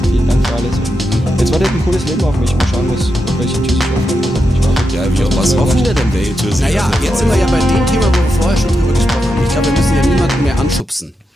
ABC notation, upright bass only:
X:1
M:4/4
L:1/16
Q:"Swing 16ths" 1/4=111
K:Bbdor
V:1 name="Upright bass" clef=bass
F,,,3 z2 F,,,3 F,,,3 C,,2 F,,,3 | F,,,3 F,,2 F,,,3 F,,,3 C,,2 F,,,3 | F,,,3 F,,2 F,,,3 F,,,3 C,,2 E,, z2 | F,,,3 F,,2 F,,,3 F,,,3 C,,2 F,,,3 |
F,,,3 F,,2 F,,,3 F,,,3 C,,2 F,,,3 |]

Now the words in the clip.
vielen Dank für alles und Mhm. jetzt wartet ein cooles Leben auf mich. Mal schauen, was, welche Tür sich öffnet, was auf mich wartet. Ja, wie, was mal hoffen wir denn, welche Tür sich Naja, öffnet? jetzt sind wir ja bei dem Thema, wo wir vorher schon drüber gesprochen haben. Ich glaube, wir müssen ja niemanden mehr anschubsen.